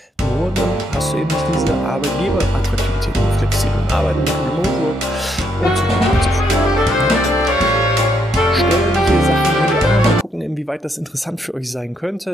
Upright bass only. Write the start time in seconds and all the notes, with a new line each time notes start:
0.19 G1
0.80 muted upright bass stroke
0.93 D2
1.67 C2
2.28 F1
2.40 F#1
3.15 G1
3.90 D2
4.64 C2
5.38 F#1
6.13 F1
6.87 C2
7.60 A1
8.34 F1
9.08 D2
9.82 A1
10.18 A1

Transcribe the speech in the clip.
Nur dann hast du eben nicht diese Arbeitgeberattraktivität mit flexiblen Arbeiten, mit Remote Work und so weiter und so fort. Ne? Steuerliche Sachen könnt ihr auch noch mal gucken, inwieweit das interessant für euch sein könnte.